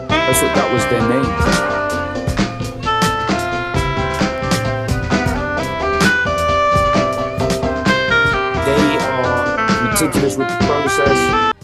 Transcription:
0.09 C2 C3 C4 E4 G4 A#4 E5, kick, closed hi-hat, tambourine
0.31 D2 C4 G4 A#4 C5 E5, kick, closed hi-hat, tambourine
0.44 snare
0.54 C4 G4 A#4 E5, snare, clap, closed hi-hat, tambourine
0.77 C2 C4 D4 G4 A#4 D5 E5, kick, closed hi-hat, tambourine
0.89 C2
1.00 A#3 C4 G4 A#4 C5 D5, kick, closed hi-hat, tambourine
1.23 E2 A#3 C4 G4 A#4 G5, kick, closed hi-hat, tambourine
1.34 D2, snare
1.45 C2 A#3 C4 D4 G4 A#4 C5, snare, clap, closed hi-hat, tambourine
1.68 G1 C4 G4 A#4 E5, closed hi-hat, tambourine
1.91 F1 C4 F4 A4 D5, closed hi-hat, tambourine
2.14 A1 C4 F4 A4 D5, closed hi-hat, tambourine
2.27 snare
2.37 C4 F4 A4 F5, snare, clap, closed hi-hat, tambourine
2.59 A1 C4 F4 A4 B4, kick, closed hi-hat, tambourine
2.71 A1
2.83 C4 F4 A4 D5, kick, closed hi-hat, tambourine
3.05 G1 C4 F4 A4 D5, kick, closed hi-hat, tambourine
3.17 F1, snare
3.28 E1 C4 F4 A4 E5, snare, clap, closed hi-hat, tambourine
3.51 B1 C4 F4 A4 F5, closed hi-hat, tambourine
3.73 C2 C3 C4 E4 G4 B4 E5, kick, closed hi-hat, tambourine
3.96 D2 C4 G4 B4 C5 G5, kick, closed hi-hat, tambourine
4.09 snare
4.18 C4 G4 B4 E5, snare, clap, closed hi-hat, tambourine
4.40 C2 C4 D4 G4 B4 D5 G5, kick, closed hi-hat, tambourine
4.64 C4 G4 B4 C5 E5, kick, closed hi-hat, tambourine
4.86 C2 B3 C4 G4 B4 D5, kick, closed hi-hat, tambourine
5.00 E2, snare
5.10 D2 B3 C4 G4 B4 E5, snare, clap, closed hi-hat, tambourine
5.34 B1 C4 D4 G4 B4 D5, closed hi-hat, tambourine
5.56 C2 C3 C4 E4 G4 B4 E5, closed hi-hat, tambourine
5.79 D2 C4 G4 B4 E5, closed hi-hat, tambourine
5.92 snare
6.02 C4 G4 B4 G5, snare, clap, closed hi-hat, tambourine
6.24 E2 C4 G4 B4 D5 E5, kick, closed hi-hat, tambourine
6.36 E2
6.47 C4 G4 B4 E5, kick, closed hi-hat, tambourine
6.71 E2 C4 G4 B4 G5, closed hi-hat, tambourine
6.83 C2, snare
6.94 B1 C4 G4 B4 E5, snare, clap, closed hi-hat, tambourine
7.17 B1 C4 G4 B4 E5, closed hi-hat, tambourine
7.40 C2 C3 C4 G4 A#4 E5, kick, closed hi-hat, tambourine
7.62 D2 C4 G4 A#4 C5 E5, kick, closed hi-hat, tambourine
7.75 snare
7.85 C2 C4 G4 A#4 C5 E5, snare, clap, closed hi-hat, tambourine
8.08 C2 C4 D4 G4 A#4 D5 E5, kick, closed hi-hat, tambourine
8.30 C4 G4 A#4 C5 E5, kick, closed hi-hat
8.50 G4
8.54 E2 A#3 C4 E4 G4 A#4 E5, kick, closed hi-hat, tambourine
8.66 D2, snare
8.77 C2 A#3 C4 G4 A#4 C5, snare, clap, closed hi-hat, tambourine
9.00 G1 C4 G4 A#4 E5, closed hi-hat, tambourine
9.22 F1 C4 D4 F4 A4 D5, closed hi-hat, tambourine
9.45 A1 C4 F4 A4 B4, closed hi-hat, tambourine
9.57 A3
9.68 C4 F4 A4 C5, snare, clap, closed hi-hat, tambourine
9.91 A1 C4 F4 A4 D5, kick, closed hi-hat, tambourine
10.03 A1
10.13 G1 G2 C4 F4 G4 D5, kick, snare, crash
10.39 F4
10.59 G1 C4 E4 F4 G4 F5, kick, snare, crash
10.87 G4
11.05 C2 C3 B3 C4 E4 G4 C5, kick, crash, tambourine
11.10 G4
11.28 G1 B3 C4 E4 G4 A4, kick, closed hi-hat, tambourine
11.33 A4
11.40 snare

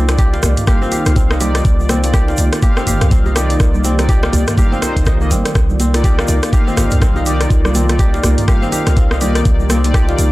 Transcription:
Already playing: C2 D#3 A#3 C4 D#4 F4 G4 D5
0.09 A#3 D#4 F4 D5, cross-stick, closed hi-hat, djembe slap, high conga, shaker
0.18 G4, kick, closed hi-hat, djembe tone, shaker
0.33 F4, djembe slap, shaker
0.43 C2, cross-stick, open hi-hat, high conga, djembe tone, djembe bass, shaker
0.57 A#3 D#4 F4 D5, closed hi-hat, mid tom, shaker
0.67 A#3 D#4 F4 G4 F5, kick, cross-stick, closed hi-hat, djembe tone, high conga, low conga, shaker
0.82 C4, shaker
0.92 G4, open hi-hat, djembe tone, shaker
1.06 C2, cross-stick, closed hi-hat, shaker
1.16 C4, kick, closed hi-hat, djembe tone, shaker
1.31 D#4, cross-stick, shaker
1.40 A#3 D#4 F4 G4 D5, open hi-hat, high conga, djembe tone, low conga, shaker
1.55 cross-stick, closed hi-hat, shaker
1.65 C2 G4, kick, closed hi-hat, djembe tone, shaker
1.79 low conga, shaker
1.89 C4, cross-stick, open hi-hat, djembe tone, high conga, shaker
2.04 A#3 D#4 F4 D5, closed hi-hat, djembe slap, shaker
2.14 G4, kick, cross-stick, closed hi-hat, djembe tone, shaker
2.28 F4, djembe slap, shaker
2.37 C2, open hi-hat, high conga, djembe tone, shaker
2.53 A#3 D#4 F4 D5, cross-stick, closed hi-hat, shaker
2.62 A#3 D#4 F4 G4 F5, kick, closed hi-hat, high conga, djembe tone, shaker
2.77 C4, cross-stick, shaker
2.87 G1 G4, mid tom, open hi-hat, djembe tone, high conga, shaker
3.01 C2, cross-stick, closed hi-hat, mid tom, shaker
3.11 C4, kick, closed hi-hat, djembe tone, low conga, shaker
3.26 D#4, high conga, djembe bass, shaker
3.36 A#3 D#4 F4 G4 D5, cross-stick, open hi-hat, djembe tone, shaker
3.50 closed hi-hat, shaker
3.60 C2, kick, cross-stick, closed hi-hat, djembe tone, shaker
3.74 low conga, shaker
3.84 C4, open hi-hat, djembe tone, high conga, shaker
3.99 A#3 D#4 F4 D5, cross-stick, closed hi-hat, djembe slap, high conga, shaker
4.09 G4, kick, closed hi-hat, djembe tone, shaker
4.23 F4, cross-stick, djembe slap, shaker
4.33 C2, open hi-hat, djembe tone, high conga, djembe bass, shaker
4.48 A#3 D#4 F4 D5, cross-stick, closed hi-hat, mid tom, shaker
4.57 A#3 D#4 F4 G4 F5, kick, closed hi-hat, djembe tone, high conga, low conga, shaker
4.72 C4, shaker
4.82 A#3 D#4 F4 C5, cross-stick, open hi-hat, djembe tone, shaker
4.96 C2, kick, closed hi-hat, shaker
5.05 D#4, kick, cross-stick, closed hi-hat, djembe tone, shaker
5.21 A#3 D#4 F4 D#5, shaker
5.30 G1 C4, open hi-hat, djembe tone, high conga, low conga, shaker
5.45 cross-stick, closed hi-hat, shaker
5.55 C2 F4, kick, cross-stick, closed hi-hat, djembe tone, shaker
5.69 low conga, shaker
5.80 C4, open hi-hat, high conga, djembe tone, shaker
5.94 A#3 D#4 F4 D5, cross-stick, closed hi-hat, djembe slap, high conga, shaker
6.04 G4, kick, closed hi-hat, djembe tone, shaker
6.19 F4, cross-stick, djembe slap, shaker
6.28 C2, open hi-hat, djembe tone, high conga, shaker
6.43 A#3 D#4 F4 D5, cross-stick, closed hi-hat, shaker
6.53 A#3 D#4 F4 G4 F5, kick, closed hi-hat, high conga, djembe tone, shaker
6.67 C4, shaker
6.77 G1 G4, cross-stick, mid tom, open hi-hat, high conga, djembe tone, shaker
6.91 C2, closed hi-hat, mid tom, shaker
7.01 C4, kick, cross-stick, closed hi-hat, djembe tone, low conga, shaker
7.16 D#4, high conga, djembe bass, shaker
7.26 A#3 D#4 F4 G4 D5, open hi-hat, djembe tone, shaker
7.41 cross-stick, closed hi-hat, shaker
7.50 C2, kick, closed hi-hat, djembe tone, shaker
7.64 cross-stick, low conga, shaker
7.75 C4, open hi-hat, high conga, djembe tone, shaker
7.88 A#3 D#4 F4 D5, cross-stick, closed hi-hat, djembe slap, high conga, shaker
7.99 G4, kick, closed hi-hat, djembe tone, shaker
8.14 F4, djembe slap, shaker
8.23 C2, cross-stick, open hi-hat, high conga, djembe tone, djembe bass, shaker
8.38 A#3 D#4 F4 D5, closed hi-hat, mid tom, shaker
8.48 A#3 D#4 F4 G4 F5, kick, cross-stick, closed hi-hat, high conga, djembe tone, low conga, shaker
8.62 C4, shaker
8.72 G4, open hi-hat, djembe tone, shaker
8.87 C2, cross-stick, closed hi-hat, shaker
8.97 C4, kick, closed hi-hat, djembe tone, shaker
9.11 D#4, cross-stick, shaker
9.21 A#3 D#4 F4 G4 D5, open hi-hat, djembe tone, high conga, low conga, shaker
9.35 cross-stick, closed hi-hat, shaker
9.45 C2 G4, kick, closed hi-hat, djembe tone, shaker
9.60 low conga, shaker
9.70 C4, cross-stick, open hi-hat, high conga, djembe tone, shaker
9.84 A#3 D#4 F4 D5, closed hi-hat, djembe slap, high conga, shaker
9.94 G4, kick, cross-stick, closed hi-hat, djembe tone, shaker
10.08 F4, djembe slap, shaker
10.18 C2, open hi-hat, high conga, djembe tone, shaker

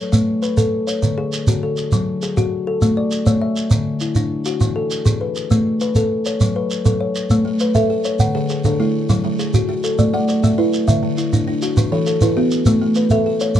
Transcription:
Already playing: A4 C#5
0.12 A3, shekere
0.42 B4, shekere
0.57 A4, shekere
0.87 C#5, shekere
1.02 D3, shekere
1.18 G#4
1.33 shekere
1.47 D3 F#4, shekere
1.63 A4
1.77 shekere
1.92 F#3, shekere
2.22 G#4, shekere
2.37 F#4, shekere
2.67 A4
2.82 A3, shekere
2.97 D5
3.11 shekere
3.26 A3 C#5, shekere
3.42 E5
3.56 shekere
3.71 D3, shekere
4.00 E4, shekere
4.15 D4, shekere
4.45 F#4, shekere
4.61 E3, shekere
4.76 A4
4.91 shekere
5.05 E3 G#4, shekere
5.21 B4
5.36 shekere
5.51 A3, shekere
5.81 B4, shekere
5.95 A4, shekere
6.26 C#5, shekere
6.41 F#3, shekere
6.56 B4
6.71 shekere
6.85 F#3 A4, shekere
7.01 C#5
7.16 shekere
7.30 A3, shekere
7.45 A3
7.60 B4, shekere
7.75 A4 E5, shekere
7.90 A4
8.04 C#5, shekere
8.19 D3 F#5, shekere
8.35 D3 G#4 B4
8.49 G#4, shekere
8.64 D3 D4 A4, shekere
8.80 A3 E4
9.09 F#3 A4, shekere
9.24 F#3
9.39 G#4, shekere
9.54 F#4, shekere
9.69 F#4
9.84 A4, shekere
9.99 A3 D5, shekere
10.14 A3 D5 F#5
10.29 D5, shekere
10.43 A3 A4 E5, shekere
10.58 E4 B4
10.73 shekere
10.88 D3 E5, shekere
11.03 D3
11.18 E4, shekere
11.33 D4, shekere
11.47 D4
11.62 F#4, shekere
11.77 E3 B4, shekere
11.92 E3 A4 C#5
12.06 A4, shekere
12.21 E3 E4 B4, shekere
12.37 B3 F#4
12.51 shekere
12.66 A3 B4, shekere
12.81 A3
12.95 B4, shekere
13.10 A4 E5, shekere
13.26 A4
13.40 C#5, shekere
13.55 F#3, shekere

